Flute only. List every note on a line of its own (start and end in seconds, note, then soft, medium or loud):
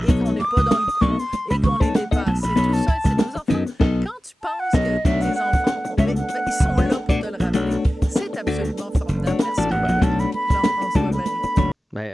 0.41 1.03 D#6 loud
1.01 1.21 C#6 loud
1.20 1.49 C6 loud
1.50 1.56 B5 loud
1.64 1.82 C#6 loud
1.81 1.97 A5 medium
1.96 2.11 F#5 medium
2.11 2.24 F#5 medium
2.24 2.41 A5 medium
2.41 2.75 B5 loud
2.73 3.36 A5 medium
4.42 4.61 A5 medium
4.60 4.76 F#5 loud
4.74 5.06 D#5 loud
5.05 5.23 E5 loud
5.22 5.35 F#5 loud
5.36 5.94 F#5 loud
5.98 6.04 E5 loud
6.15 7.18 F#5 medium
9.42 9.59 B5 loud
9.58 9.73 A5 loud
9.71 10.05 F#5 loud
10.03 10.21 A5 loud
10.20 10.33 B5 loud
10.34 10.97 B5 loud
10.96 11.12 A5 loud
11.13 11.72 B5 loud